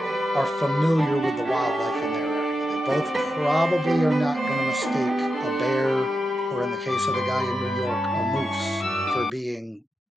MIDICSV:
0, 0, Header, 1, 5, 480
1, 0, Start_track
1, 0, Key_signature, 1, "major"
1, 0, Tempo, 480384
1, 28, Time_signature, 2, 2, 24, 8
1, 4348, Tempo, 505902
1, 7228, Tempo, 479233
1, 9142, End_track
2, 0, Start_track
2, 0, Title_t, "Violin"
2, 0, Program_c, 0, 40
2, 29, Note_on_c, 0, 83, 39
2, 949, Note_off_c, 0, 83, 0
2, 981, Note_on_c, 0, 81, 42
2, 1902, Note_off_c, 0, 81, 0
2, 1945, Note_on_c, 0, 78, 49
2, 3821, Note_off_c, 0, 78, 0
2, 3846, Note_on_c, 0, 79, 46
2, 4306, Note_off_c, 0, 79, 0
2, 4347, Note_on_c, 0, 78, 49
2, 4780, Note_off_c, 0, 78, 0
2, 4808, Note_on_c, 0, 79, 45
2, 5256, Note_off_c, 0, 79, 0
2, 5278, Note_on_c, 0, 84, 45
2, 5739, Note_off_c, 0, 84, 0
2, 5775, Note_on_c, 0, 83, 39
2, 6517, Note_off_c, 0, 83, 0
2, 6762, Note_on_c, 0, 86, 54
2, 6995, Note_on_c, 0, 84, 54
2, 7009, Note_off_c, 0, 86, 0
2, 7241, Note_on_c, 0, 83, 57
2, 7256, Note_off_c, 0, 84, 0
2, 7713, Note_off_c, 0, 83, 0
2, 7719, Note_on_c, 0, 81, 51
2, 8202, Note_on_c, 0, 85, 58
2, 8217, Note_off_c, 0, 81, 0
2, 8668, Note_off_c, 0, 85, 0
2, 8674, Note_on_c, 0, 88, 59
2, 8919, Note_on_c, 0, 86, 52
2, 8934, Note_off_c, 0, 88, 0
2, 9142, Note_off_c, 0, 86, 0
2, 9142, End_track
3, 0, Start_track
3, 0, Title_t, "Violin"
3, 0, Program_c, 1, 40
3, 0, Note_on_c, 1, 74, 40
3, 947, Note_off_c, 1, 74, 0
3, 985, Note_on_c, 1, 78, 41
3, 1431, Note_off_c, 1, 78, 0
3, 1462, Note_on_c, 1, 76, 44
3, 1911, Note_off_c, 1, 76, 0
3, 1945, Note_on_c, 1, 74, 53
3, 3822, Note_off_c, 1, 74, 0
3, 3868, Note_on_c, 1, 74, 51
3, 5258, Note_off_c, 1, 74, 0
3, 5301, Note_on_c, 1, 78, 44
3, 5752, Note_off_c, 1, 78, 0
3, 5794, Note_on_c, 1, 79, 38
3, 6196, Note_off_c, 1, 79, 0
3, 6273, Note_on_c, 1, 83, 46
3, 6348, Note_off_c, 1, 83, 0
3, 6515, Note_on_c, 1, 79, 43
3, 6744, Note_off_c, 1, 79, 0
3, 6750, Note_on_c, 1, 74, 37
3, 6996, Note_on_c, 1, 79, 34
3, 7010, Note_off_c, 1, 74, 0
3, 7224, Note_on_c, 1, 74, 36
3, 7238, Note_off_c, 1, 79, 0
3, 7487, Note_on_c, 1, 79, 35
3, 7502, Note_off_c, 1, 74, 0
3, 7727, Note_off_c, 1, 79, 0
3, 7732, Note_on_c, 1, 73, 37
3, 7981, Note_on_c, 1, 76, 35
3, 7996, Note_off_c, 1, 73, 0
3, 8218, Note_on_c, 1, 73, 39
3, 8233, Note_off_c, 1, 76, 0
3, 8455, Note_on_c, 1, 76, 37
3, 8470, Note_off_c, 1, 73, 0
3, 8684, Note_off_c, 1, 76, 0
3, 8692, Note_on_c, 1, 74, 42
3, 8926, Note_on_c, 1, 78, 37
3, 8941, Note_off_c, 1, 74, 0
3, 9142, Note_off_c, 1, 78, 0
3, 9142, End_track
4, 0, Start_track
4, 0, Title_t, "Cello"
4, 0, Program_c, 2, 42
4, 31, Note_on_c, 2, 71, 51
4, 737, Note_off_c, 2, 71, 0
4, 992, Note_on_c, 2, 62, 49
4, 1072, Note_off_c, 2, 62, 0
4, 1232, Note_on_c, 2, 66, 62
4, 1311, Note_off_c, 2, 66, 0
4, 1473, Note_on_c, 2, 67, 62
4, 1543, Note_on_c, 2, 69, 54
4, 1558, Note_off_c, 2, 67, 0
4, 1609, Note_on_c, 2, 67, 66
4, 1624, Note_off_c, 2, 69, 0
4, 1951, Note_on_c, 2, 69, 60
4, 1966, Note_off_c, 2, 67, 0
4, 2664, Note_off_c, 2, 69, 0
4, 2903, Note_on_c, 2, 66, 66
4, 2983, Note_off_c, 2, 66, 0
4, 3144, Note_on_c, 2, 71, 77
4, 3224, Note_off_c, 2, 71, 0
4, 3386, Note_on_c, 2, 72, 65
4, 3854, Note_off_c, 2, 72, 0
4, 3862, Note_on_c, 2, 67, 67
4, 3942, Note_off_c, 2, 67, 0
4, 4106, Note_on_c, 2, 71, 75
4, 4186, Note_off_c, 2, 71, 0
4, 4348, Note_on_c, 2, 72, 75
4, 4816, Note_on_c, 2, 62, 62
4, 4830, Note_off_c, 2, 72, 0
4, 5056, Note_on_c, 2, 67, 66
4, 5070, Note_off_c, 2, 62, 0
4, 5287, Note_off_c, 2, 67, 0
4, 5293, Note_on_c, 2, 69, 59
4, 5772, Note_off_c, 2, 69, 0
4, 5784, Note_on_c, 2, 67, 50
4, 6499, Note_off_c, 2, 67, 0
4, 6759, Note_on_c, 2, 43, 39
4, 7176, Note_off_c, 2, 43, 0
4, 7226, Note_on_c, 2, 43, 45
4, 7663, Note_off_c, 2, 43, 0
4, 7722, Note_on_c, 2, 43, 44
4, 8150, Note_off_c, 2, 43, 0
4, 8201, Note_on_c, 2, 43, 44
4, 8621, Note_off_c, 2, 43, 0
4, 8678, Note_on_c, 2, 42, 44
4, 9093, Note_off_c, 2, 42, 0
4, 9142, End_track
5, 0, Start_track
5, 0, Title_t, "Viola"
5, 0, Program_c, 3, 41
5, 16, Note_on_c, 3, 55, 48
5, 969, Note_off_c, 3, 55, 0
5, 975, Note_on_c, 3, 62, 49
5, 1448, Note_off_c, 3, 62, 0
5, 1454, Note_on_c, 3, 61, 53
5, 1937, Note_on_c, 3, 62, 53
5, 1952, Note_off_c, 3, 61, 0
5, 2894, Note_on_c, 3, 60, 61
5, 2909, Note_off_c, 3, 62, 0
5, 3850, Note_off_c, 3, 60, 0
5, 3856, Note_on_c, 3, 59, 59
5, 4336, Note_off_c, 3, 59, 0
5, 4349, Note_on_c, 3, 57, 52
5, 4819, Note_on_c, 3, 59, 55
5, 4833, Note_off_c, 3, 57, 0
5, 5289, Note_on_c, 3, 62, 49
5, 5303, Note_off_c, 3, 59, 0
5, 5774, Note_off_c, 3, 62, 0
5, 5779, Note_on_c, 3, 55, 44
5, 6541, Note_off_c, 3, 55, 0
5, 6749, Note_on_c, 3, 67, 36
5, 6991, Note_on_c, 3, 71, 34
5, 7005, Note_off_c, 3, 67, 0
5, 7226, Note_on_c, 3, 67, 35
5, 7241, Note_off_c, 3, 71, 0
5, 7463, Note_on_c, 3, 71, 32
5, 7478, Note_off_c, 3, 67, 0
5, 7711, Note_off_c, 3, 71, 0
5, 7717, Note_on_c, 3, 61, 40
5, 7957, Note_on_c, 3, 64, 35
5, 7972, Note_off_c, 3, 61, 0
5, 8199, Note_on_c, 3, 61, 38
5, 8214, Note_off_c, 3, 64, 0
5, 8439, Note_on_c, 3, 64, 35
5, 8454, Note_off_c, 3, 61, 0
5, 8668, Note_off_c, 3, 64, 0
5, 8674, Note_on_c, 3, 66, 41
5, 8909, Note_on_c, 3, 62, 37
5, 8924, Note_off_c, 3, 66, 0
5, 9142, Note_off_c, 3, 62, 0
5, 9142, End_track
0, 0, End_of_file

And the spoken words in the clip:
are familiar with the wildlife in their area. They both probably are not going to mistake a bear or in the case of the guy in New York, a moose for being